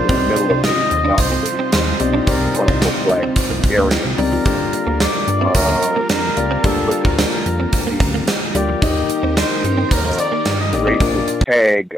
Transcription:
Already playing: grand piano A#3 D4 F4 D5, string machine F4, flugelhorn C5
0.09 analog synth bass C2, grand piano C3 C4 D#4 G4 D5, string machine C3 G3 D#4, clean electric guitar C4, kick, closed hi-hat, cowbell
0.36 muted clean electric guitar stroke, closed hi-hat
0.50 analog synth bass C2, clean electric guitar D4
0.64 clean electric guitar D#4, flugelhorn D#5, snare, closed hi-hat, cowbell
0.91 analog synth bass D#2, muted clean electric guitar stroke, closed hi-hat
1.05 clean electric guitar D4
1.18 analog synth bass C2, flugelhorn C5, kick, closed hi-hat, cowbell
1.32 clean electric guitar C4
1.45 muted clean electric guitar stroke, closed hi-hat
1.59 clean electric guitar C4
1.72 analog synth bass D#2, clean electric guitar D#4, flugelhorn C5, snare, closed hi-hat, cowbell
1.87 muted clean electric guitar stroke
1.99 analog synth bass B1, grand piano C4 D#4 G4 D5, closed hi-hat
2.13 clean electric guitar D4
2.26 analog synth bass C2, grand piano C3 C4 D#4 G4 D5, clean electric guitar C4, flugelhorn A#4, kick, closed hi-hat, cowbell
2.54 flugelhorn C5, muted clean electric guitar stroke, closed hi-hat
2.68 analog synth bass C2, clean electric guitar C4, kick
2.82 clean electric guitar D4, snare, closed hi-hat, tambourine, cowbell
3.09 analog synth bass D2, muted clean electric guitar stroke, closed hi-hat
3.23 clean electric guitar C4
3.36 kick, closed hi-hat, cowbell
3.50 analog synth bass C2, clean electric guitar A#3
3.64 analog synth bass C2, muted clean electric guitar stroke, kick, closed hi-hat
3.77 analog synth bass D2, clean electric guitar A#3
3.91 muted clean electric guitar stroke, snare, closed hi-hat, tambourine, cowbell
4.05 analog synth bass C2
4.17 analog synth bass C#2, clean electric guitar G3, grand piano C4 D#4 G4 D5, flugelhorn A#4, open hi-hat
4.32 clean electric guitar F3
4.45 analog synth bass D2, grand piano D3 A#3 F4 G4 D5, clean electric guitar G3, string machine A#3 F4, kick, closed hi-hat, cowbell
4.73 muted clean electric guitar stroke, closed hi-hat
4.87 analog synth bass D2, clean electric guitar A#3
5.00 clean electric guitar D4, flugelhorn D5, snare, closed hi-hat, tambourine, cowbell
5.28 analog synth bass G2, muted clean electric guitar stroke, closed hi-hat
5.41 clean electric guitar C4
5.55 analog synth bass D2, flugelhorn A#4, kick, closed hi-hat, cowbell
5.69 clean electric guitar A#3
5.82 muted clean electric guitar stroke, closed hi-hat
5.96 clean electric guitar A#3
6.09 analog synth bass F2, clean electric guitar D4, flugelhorn A#4, snare, closed hi-hat, tambourine, cowbell
6.24 muted clean electric guitar stroke
6.36 analog synth bass C#2, grand piano A#3 F4 G4 D5, closed hi-hat
6.51 clean electric guitar C4
6.64 analog synth bass D2, grand piano D3 A#3 F4 G4 D5, clean electric guitar G3, flugelhorn A4, kick, closed hi-hat, cowbell
6.91 muted clean electric guitar stroke, closed hi-hat
7.05 analog synth bass D2, clean electric guitar A#3, flugelhorn A#4, kick
7.18 clean electric guitar D4, flugelhorn A#4, snare, closed hi-hat, tambourine, cowbell
7.46 analog synth bass F2, muted clean electric guitar stroke, closed hi-hat
7.60 clean electric guitar C4
7.73 analog synth bass D2, kick, closed hi-hat, cowbell
7.87 clean electric guitar A#3
8.00 analog synth bass D2, muted clean electric guitar stroke, kick, closed hi-hat
8.14 clean electric guitar A#3
8.27 muted clean electric guitar stroke, snare, closed hi-hat, tambourine, cowbell
8.54 analog synth bass D2, clean electric guitar G3, grand piano A#3 F4 G4 D5, flugelhorn G4, closed hi-hat
8.69 clean electric guitar F3
8.81 analog synth bass D#2, grand piano D#3 A#3 D#4 G4 D#5, string machine D#3 D#4 G4 A#4, clean electric guitar D#4, kick, closed hi-hat, cowbell
9.10 muted clean electric guitar stroke, closed hi-hat
9.23 analog synth bass D#2, clean electric guitar C4
9.37 clean electric guitar D4, flugelhorn C5, snare, closed hi-hat, tambourine, cowbell
9.64 analog synth bass G2, muted clean electric guitar stroke, closed hi-hat
9.77 clean electric guitar C4
9.91 analog synth bass D#2, flugelhorn A#4, kick, closed hi-hat, cowbell
10.05 clean electric guitar A#3, flugelhorn A#4
10.18 flugelhorn D5, muted clean electric guitar stroke, closed hi-hat
10.32 clean electric guitar A#3
10.45 analog synth bass G2, clean electric guitar D4, snare, closed hi-hat, tambourine, cowbell
10.60 flugelhorn D#5, muted clean electric guitar stroke
10.72 analog synth bass A1, grand piano A#3 D#4 G4 D#5, flugelhorn D5, closed hi-hat
10.87 clean electric guitar C4
11.00 analog synth bass A#1, grand piano A#2 A#3 D4 F4 C5, string machine A#3 D4 F4, clean electric guitar A#3, kick, closed hi-hat, cowbell
11.07 grand piano D5
11.28 muted clean electric guitar stroke, closed hi-hat
11.41 kick

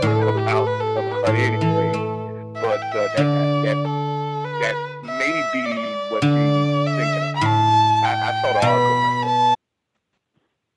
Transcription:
0.02 guzheng A2, xiao A4
0.07 erhu A4
0.22 erhu B4
0.35 xiao G4, erhu G4
0.52 erhu A4
0.66 xiao B4, erhu B4
0.81 erhu A4, xiao A4
0.96 erhu G4, xiao G4
1.12 erhu B4, xiao B4
1.27 guzheng A2, erhu A4, xiao A4
1.37 xiao B4
1.45 xiao A4
1.56 xiao B4
1.61 guzheng E3, xiao A4
1.72 xiao B4
1.81 xiao A4
1.87 xiao B4
1.93 guzheng A3, xiao A4
2.55 erhu E5
2.64 erhu G5
2.72 erhu E5
2.82 erhu G5
2.92 erhu E5
3.17 guzheng D3
3.22 erhu D5
3.85 erhu A4
4.45 erhu B4
5.05 erhu E5
5.65 erhu D5
5.71 erhu E5
5.77 erhu D5
6.22 guzheng D3, erhu D5
6.86 erhu E5
7.36 erhu B5
7.41 guzheng A2
7.46 erhu A5
8.05 erhu G5
8.62 guzheng B2
8.67 erhu B5
9.26 erhu A5

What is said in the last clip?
about about anything. But uh, that that that may be what she's thinking about. I, I saw the article myself,